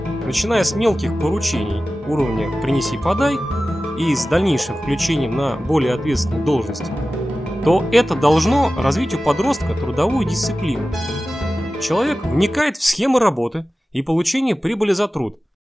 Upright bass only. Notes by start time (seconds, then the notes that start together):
Already playing: A1
0.38 E2
0.87 E2
1.70 E2
2.19 A1
3.01 E2
3.50 E2
4.33 E2
4.82 A1
5.64 E2
6.14 E2
6.97 B1
7.46 A1
8.29 E2
8.78 E2
9.60 E2
10.10 A1
10.92 E2
11.41 E2
12.23 E2